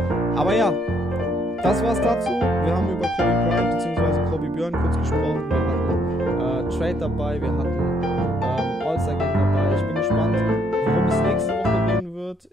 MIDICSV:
0, 0, Header, 1, 2, 480
1, 0, Start_track
1, 0, Key_signature, -2, "major"
1, 0, Tempo, 384862
1, 127, Time_signature, 4, 2, 24, 8
1, 9731, Key_signature, -1, "major"
1, 14979, End_track
2, 0, Start_track
2, 0, Title_t, "Grand piano"
2, 0, Program_c, 0, 0
2, 0, Note_on_c, 0, 72, 76
2, 121, Note_on_c, 0, 46, 75
2, 128, Note_on_c, 0, 34, 76
2, 128, Note_on_c, 0, 70, 77
2, 132, Note_off_c, 0, 72, 0
2, 139, Note_on_c, 0, 65, 57
2, 140, Note_on_c, 0, 62, 62
2, 366, Control_c, 0, 64, 127
2, 494, Note_off_c, 0, 62, 0
2, 494, Note_off_c, 0, 65, 0
2, 515, Note_off_c, 0, 70, 0
2, 516, Note_on_c, 0, 72, 70
2, 532, Note_off_c, 0, 46, 0
2, 537, Note_off_c, 0, 34, 0
2, 605, Note_on_c, 0, 74, 85
2, 608, Note_off_c, 0, 72, 0
2, 609, Note_on_c, 0, 58, 44
2, 610, Note_on_c, 0, 53, 39
2, 618, Note_on_c, 0, 65, 60
2, 623, Note_on_c, 0, 62, 51
2, 624, Control_c, 0, 64, 0
2, 632, Note_on_c, 0, 70, 67
2, 873, Note_off_c, 0, 58, 0
2, 874, Note_off_c, 0, 53, 0
2, 883, Note_off_c, 0, 62, 0
2, 1093, Note_on_c, 0, 41, 58
2, 1094, Note_on_c, 0, 29, 62
2, 1338, Note_off_c, 0, 65, 0
2, 1345, Note_off_c, 0, 70, 0
2, 1381, Note_off_c, 0, 74, 0
2, 1391, Note_on_c, 0, 72, 73
2, 1480, Note_off_c, 0, 72, 0
2, 1489, Note_on_c, 0, 74, 71
2, 1500, Note_off_c, 0, 29, 0
2, 1500, Note_off_c, 0, 41, 0
2, 1500, Note_on_c, 0, 70, 50
2, 1504, Note_on_c, 0, 65, 53
2, 1568, Note_on_c, 0, 53, 56
2, 1570, Note_on_c, 0, 58, 45
2, 1579, Note_on_c, 0, 62, 46
2, 1833, Note_off_c, 0, 53, 0
2, 1834, Note_off_c, 0, 58, 0
2, 1841, Note_off_c, 0, 62, 0
2, 1936, Note_off_c, 0, 70, 0
2, 1938, Note_off_c, 0, 65, 0
2, 1963, Note_off_c, 0, 74, 0
2, 1975, Note_on_c, 0, 77, 85
2, 2041, Note_on_c, 0, 75, 85
2, 2053, Note_on_c, 0, 36, 72
2, 2055, Note_on_c, 0, 48, 86
2, 2059, Note_off_c, 0, 77, 0
2, 2064, Note_on_c, 0, 69, 77
2, 2065, Note_on_c, 0, 72, 65
2, 2294, Control_c, 0, 64, 127
2, 2418, Note_off_c, 0, 69, 0
2, 2418, Note_off_c, 0, 72, 0
2, 2433, Note_off_c, 0, 75, 0
2, 2439, Note_on_c, 0, 74, 76
2, 2460, Note_off_c, 0, 36, 0
2, 2461, Note_off_c, 0, 48, 0
2, 2522, Note_on_c, 0, 53, 55
2, 2524, Note_on_c, 0, 75, 94
2, 2531, Note_off_c, 0, 74, 0
2, 2534, Note_on_c, 0, 57, 54
2, 2542, Control_c, 0, 64, 0
2, 2542, Note_on_c, 0, 65, 52
2, 2542, Note_on_c, 0, 69, 60
2, 2542, Note_on_c, 0, 72, 70
2, 2789, Note_off_c, 0, 53, 0
2, 2797, Note_off_c, 0, 57, 0
2, 2803, Note_off_c, 0, 65, 0
2, 2810, Note_off_c, 0, 69, 0
2, 2810, Note_off_c, 0, 72, 0
2, 2820, Note_on_c, 0, 79, 102
2, 2821, Note_off_c, 0, 75, 0
2, 3004, Note_on_c, 0, 77, 91
2, 3008, Note_off_c, 0, 79, 0
2, 3008, Note_on_c, 0, 41, 82
2, 3009, Note_on_c, 0, 29, 68
2, 3019, Note_on_c, 0, 69, 79
2, 3021, Note_on_c, 0, 72, 79
2, 3253, Control_c, 0, 64, 127
2, 3417, Note_off_c, 0, 41, 0
2, 3418, Note_off_c, 0, 29, 0
2, 3494, Note_on_c, 0, 55, 50
2, 3497, Note_on_c, 0, 57, 47
2, 3500, Note_on_c, 0, 63, 51
2, 3504, Control_c, 0, 64, 0
2, 3739, Note_off_c, 0, 69, 0
2, 3741, Note_off_c, 0, 72, 0
2, 3758, Note_off_c, 0, 55, 0
2, 3760, Note_off_c, 0, 57, 0
2, 3762, Note_off_c, 0, 63, 0
2, 3782, Note_off_c, 0, 77, 0
2, 3784, Note_on_c, 0, 79, 118
2, 3971, Note_off_c, 0, 79, 0
2, 3979, Note_on_c, 0, 46, 83
2, 3979, Note_on_c, 0, 77, 110
2, 3984, Note_on_c, 0, 34, 83
2, 3997, Note_on_c, 0, 74, 81
2, 4001, Note_on_c, 0, 70, 71
2, 4204, Control_c, 0, 64, 127
2, 4345, Note_off_c, 0, 74, 0
2, 4347, Note_off_c, 0, 70, 0
2, 4362, Note_off_c, 0, 77, 0
2, 4378, Note_on_c, 0, 74, 91
2, 4384, Note_off_c, 0, 46, 0
2, 4386, Note_off_c, 0, 34, 0
2, 4454, Note_off_c, 0, 74, 0
2, 4458, Note_on_c, 0, 77, 106
2, 4459, Note_on_c, 0, 53, 48
2, 4464, Note_on_c, 0, 62, 52
2, 4467, Note_on_c, 0, 58, 51
2, 4469, Note_on_c, 0, 70, 70
2, 4470, Control_c, 0, 64, 0
2, 4473, Note_on_c, 0, 74, 69
2, 4721, Note_off_c, 0, 53, 0
2, 4725, Note_off_c, 0, 62, 0
2, 4727, Note_off_c, 0, 58, 0
2, 4907, Note_off_c, 0, 70, 0
2, 4909, Note_off_c, 0, 74, 0
2, 4935, Note_off_c, 0, 77, 0
2, 4949, Note_on_c, 0, 41, 74
2, 4949, Note_on_c, 0, 74, 84
2, 4950, Note_on_c, 0, 29, 78
2, 4966, Note_on_c, 0, 65, 65
2, 4967, Note_on_c, 0, 70, 67
2, 5224, Note_off_c, 0, 65, 0
2, 5224, Note_off_c, 0, 70, 0
2, 5234, Note_off_c, 0, 74, 0
2, 5349, Note_off_c, 0, 41, 0
2, 5350, Note_off_c, 0, 29, 0
2, 5440, Note_on_c, 0, 53, 41
2, 5446, Note_on_c, 0, 58, 50
2, 5451, Note_on_c, 0, 62, 54
2, 5696, Note_off_c, 0, 53, 0
2, 5700, Note_off_c, 0, 58, 0
2, 5704, Note_off_c, 0, 62, 0
2, 5903, Note_on_c, 0, 27, 88
2, 5907, Note_on_c, 0, 39, 77
2, 6118, Control_c, 0, 64, 127
2, 6306, Note_off_c, 0, 27, 0
2, 6309, Note_off_c, 0, 39, 0
2, 6383, Note_on_c, 0, 69, 89
2, 6386, Control_c, 0, 64, 0
2, 6390, Note_on_c, 0, 51, 42
2, 6391, Note_on_c, 0, 58, 51
2, 6400, Note_on_c, 0, 60, 61
2, 6407, Note_on_c, 0, 63, 67
2, 6649, Note_off_c, 0, 51, 0
2, 6649, Note_off_c, 0, 58, 0
2, 6660, Note_off_c, 0, 60, 0
2, 6664, Note_off_c, 0, 63, 0
2, 6671, Note_off_c, 0, 69, 0
2, 6677, Note_on_c, 0, 67, 68
2, 6853, Note_off_c, 0, 67, 0
2, 6863, Note_on_c, 0, 40, 65
2, 6864, Note_on_c, 0, 28, 65
2, 6864, Note_on_c, 0, 55, 41
2, 6865, Note_on_c, 0, 58, 40
2, 6868, Note_on_c, 0, 72, 88
2, 6872, Note_on_c, 0, 67, 76
2, 6874, Note_on_c, 0, 64, 71
2, 6878, Note_on_c, 0, 61, 41
2, 7084, Control_c, 0, 64, 127
2, 7125, Note_off_c, 0, 55, 0
2, 7126, Note_off_c, 0, 58, 0
2, 7135, Note_off_c, 0, 61, 0
2, 7136, Note_off_c, 0, 67, 0
2, 7137, Note_off_c, 0, 64, 0
2, 7151, Note_on_c, 0, 70, 62
2, 7154, Note_off_c, 0, 72, 0
2, 7266, Note_off_c, 0, 40, 0
2, 7267, Note_off_c, 0, 28, 0
2, 7334, Note_off_c, 0, 70, 0
2, 7335, Note_on_c, 0, 53, 36
2, 7337, Note_on_c, 0, 29, 60
2, 7337, Note_on_c, 0, 69, 65
2, 7340, Note_on_c, 0, 41, 69
2, 7349, Control_c, 0, 64, 0
2, 7351, Note_on_c, 0, 60, 57
2, 7352, Note_on_c, 0, 65, 51
2, 7573, Control_c, 0, 64, 127
2, 7598, Note_off_c, 0, 53, 0
2, 7702, Note_off_c, 0, 60, 0
2, 7702, Note_off_c, 0, 65, 0
2, 7721, Note_off_c, 0, 69, 0
2, 7730, Note_on_c, 0, 72, 79
2, 7742, Note_off_c, 0, 29, 0
2, 7744, Note_off_c, 0, 41, 0
2, 7810, Note_on_c, 0, 46, 55
2, 7812, Note_on_c, 0, 34, 58
2, 7813, Note_on_c, 0, 70, 75
2, 7817, Note_off_c, 0, 72, 0
2, 7823, Note_on_c, 0, 62, 59
2, 7824, Control_c, 0, 64, 0
2, 7827, Note_on_c, 0, 65, 59
2, 8057, Control_c, 0, 64, 127
2, 8194, Note_off_c, 0, 46, 0
2, 8195, Note_off_c, 0, 34, 0
2, 8302, Control_c, 0, 64, 0
2, 8305, Note_on_c, 0, 27, 62
2, 8308, Note_on_c, 0, 39, 61
2, 8660, Note_off_c, 0, 27, 0
2, 8662, Note_off_c, 0, 39, 0
2, 8772, Note_on_c, 0, 26, 54
2, 8778, Note_on_c, 0, 38, 51
2, 9132, Note_off_c, 0, 26, 0
2, 9135, Note_off_c, 0, 38, 0
2, 9233, Note_off_c, 0, 70, 0
2, 9244, Note_on_c, 0, 27, 49
2, 9247, Note_off_c, 0, 62, 0
2, 9251, Note_on_c, 0, 39, 60
2, 9251, Note_on_c, 0, 70, 66
2, 9266, Note_on_c, 0, 62, 53
2, 9503, Note_off_c, 0, 65, 0
2, 9532, Note_off_c, 0, 62, 0
2, 9535, Note_on_c, 0, 72, 69
2, 9543, Note_on_c, 0, 65, 57
2, 9545, Note_off_c, 0, 70, 0
2, 9606, Note_off_c, 0, 27, 0
2, 9611, Note_off_c, 0, 39, 0
2, 9714, Note_on_c, 0, 29, 71
2, 9715, Note_on_c, 0, 41, 70
2, 9961, Control_c, 0, 64, 127
2, 9990, Note_off_c, 0, 65, 0
2, 10015, Note_on_c, 0, 79, 91
2, 10019, Note_off_c, 0, 72, 0
2, 10025, Note_on_c, 0, 70, 66
2, 10104, Note_off_c, 0, 29, 0
2, 10105, Note_off_c, 0, 41, 0
2, 10197, Note_off_c, 0, 70, 0
2, 10198, Note_on_c, 0, 24, 71
2, 10200, Note_on_c, 0, 36, 68
2, 10200, Note_on_c, 0, 77, 70
2, 10205, Note_off_c, 0, 79, 0
2, 10216, Note_on_c, 0, 69, 49
2, 10228, Control_c, 0, 64, 0
2, 10486, Note_off_c, 0, 69, 0
2, 10497, Note_on_c, 0, 81, 87
2, 10499, Note_off_c, 0, 77, 0
2, 10505, Note_on_c, 0, 72, 63
2, 10586, Note_off_c, 0, 24, 0
2, 10587, Note_off_c, 0, 36, 0
2, 10677, Note_off_c, 0, 72, 0
2, 10686, Note_off_c, 0, 81, 0
2, 10694, Note_on_c, 0, 57, 46
2, 10696, Note_on_c, 0, 60, 50
2, 10697, Note_on_c, 0, 79, 103
2, 10698, Note_on_c, 0, 53, 40
2, 10705, Note_on_c, 0, 70, 70
2, 10957, Note_off_c, 0, 57, 0
2, 10958, Note_off_c, 0, 60, 0
2, 10960, Note_off_c, 0, 53, 0
2, 10971, Note_off_c, 0, 70, 0
2, 10982, Note_on_c, 0, 77, 85
2, 10987, Note_off_c, 0, 79, 0
2, 10999, Note_on_c, 0, 69, 56
2, 11170, Note_on_c, 0, 29, 61
2, 11173, Note_on_c, 0, 41, 66
2, 11437, Note_off_c, 0, 69, 0
2, 11462, Note_off_c, 0, 77, 0
2, 11473, Note_on_c, 0, 76, 94
2, 11480, Note_on_c, 0, 67, 71
2, 11553, Note_off_c, 0, 29, 0
2, 11555, Note_off_c, 0, 41, 0
2, 11649, Note_on_c, 0, 31, 71
2, 11656, Note_on_c, 0, 43, 80
2, 11861, Control_c, 0, 64, 127
2, 11918, Note_off_c, 0, 67, 0
2, 11937, Note_on_c, 0, 74, 78
2, 11947, Note_off_c, 0, 76, 0
2, 11957, Note_on_c, 0, 65, 66
2, 12056, Note_off_c, 0, 31, 0
2, 12060, Note_off_c, 0, 43, 0
2, 12115, Note_on_c, 0, 52, 45
2, 12115, Note_on_c, 0, 72, 86
2, 12123, Note_off_c, 0, 65, 0
2, 12123, Note_on_c, 0, 60, 44
2, 12125, Note_off_c, 0, 74, 0
2, 12126, Note_on_c, 0, 58, 45
2, 12128, Note_on_c, 0, 64, 67
2, 12143, Control_c, 0, 64, 0
2, 12382, Note_off_c, 0, 52, 0
2, 12388, Note_off_c, 0, 60, 0
2, 12390, Note_off_c, 0, 58, 0
2, 12401, Note_off_c, 0, 64, 0
2, 12415, Note_off_c, 0, 72, 0
2, 12420, Note_on_c, 0, 74, 88
2, 12429, Note_on_c, 0, 65, 71
2, 12596, Note_on_c, 0, 45, 72
2, 12603, Note_on_c, 0, 33, 79
2, 12847, Control_c, 0, 64, 127
2, 12872, Note_off_c, 0, 65, 0
2, 12891, Note_on_c, 0, 72, 86
2, 12900, Note_off_c, 0, 74, 0
2, 12913, Note_on_c, 0, 64, 63
2, 13008, Note_off_c, 0, 45, 0
2, 13012, Note_off_c, 0, 33, 0
2, 13078, Note_on_c, 0, 69, 89
2, 13080, Note_off_c, 0, 64, 0
2, 13082, Note_off_c, 0, 72, 0
2, 13087, Note_on_c, 0, 57, 49
2, 13088, Note_on_c, 0, 53, 53
2, 13096, Note_on_c, 0, 60, 56
2, 13100, Control_c, 0, 64, 0
2, 13351, Note_off_c, 0, 53, 0
2, 13351, Note_off_c, 0, 57, 0
2, 13360, Note_off_c, 0, 69, 0
2, 13365, Note_off_c, 0, 60, 0
2, 13378, Note_on_c, 0, 69, 97
2, 13393, Note_on_c, 0, 60, 75
2, 13549, Note_on_c, 0, 26, 80
2, 13549, Note_on_c, 0, 38, 92
2, 13802, Control_c, 0, 64, 127
2, 13833, Note_off_c, 0, 60, 0
2, 13857, Note_on_c, 0, 76, 98
2, 13859, Note_off_c, 0, 69, 0
2, 13869, Note_on_c, 0, 67, 70
2, 13964, Note_off_c, 0, 26, 0
2, 13964, Note_off_c, 0, 38, 0
2, 14020, Note_on_c, 0, 53, 53
2, 14022, Note_on_c, 0, 74, 83
2, 14028, Note_on_c, 0, 57, 52
2, 14032, Note_on_c, 0, 60, 56
2, 14035, Note_on_c, 0, 65, 66
2, 14037, Note_off_c, 0, 67, 0
2, 14044, Note_off_c, 0, 76, 0
2, 14062, Control_c, 0, 64, 0
2, 14291, Note_off_c, 0, 53, 0
2, 14297, Note_off_c, 0, 57, 0
2, 14300, Note_off_c, 0, 60, 0
2, 14313, Note_off_c, 0, 65, 0
2, 14328, Note_off_c, 0, 74, 0
2, 14328, Note_on_c, 0, 77, 94
2, 14346, Note_on_c, 0, 69, 71
2, 14516, Note_off_c, 0, 69, 0
2, 14520, Note_off_c, 0, 77, 0
2, 14522, Note_on_c, 0, 33, 77
2, 14528, Note_on_c, 0, 45, 78
2, 14532, Note_on_c, 0, 76, 100
2, 14542, Note_on_c, 0, 67, 83
2, 14807, Note_off_c, 0, 67, 0
2, 14818, Note_on_c, 0, 74, 89
2, 14822, Note_off_c, 0, 76, 0
2, 14828, Note_on_c, 0, 65, 68
2, 14931, Note_off_c, 0, 33, 0
2, 14934, Note_off_c, 0, 45, 0
2, 14979, Note_off_c, 0, 65, 0
2, 14979, Note_off_c, 0, 74, 0
2, 14979, End_track
0, 0, End_of_file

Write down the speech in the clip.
Aber ja, das war's dazu. Wir haben über Kobe Bryant bzw. Kobe Björn kurz gesprochen. Wir hatten äh, Trade dabei, wir hatten ähm, All-Star-Game dabei. Ich bin gespannt, worum es nächste Woche gehen wird.